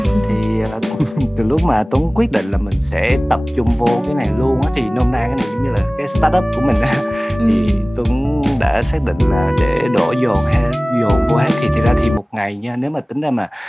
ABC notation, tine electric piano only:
X:1
M:4/4
L:1/16
Q:1/4=79
K:D
V:1 name="Tine electric piano"
[A,GBd]4 [A,GBd]6 z6 | [D,DFc]4 [F,DFc]6 z6 | [A,EGd]4 [A,EGd]6 d e g b3 | [D,B,EF]6 z4 [D,B,EF]4 [C,D,A,EF]2 |]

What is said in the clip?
Thì, ờ, từ lúc mà Tuấn quyết định là mình sẽ tập trung vô cái này luôn á, thì nôm na cái này giống như là cái startup của mình á, thì Ừm. Tuấn đã xác định là để đổ dồn he dồn vô hết. Thì thiệt ra thì một ngày nha, nếu mà tính ra mà,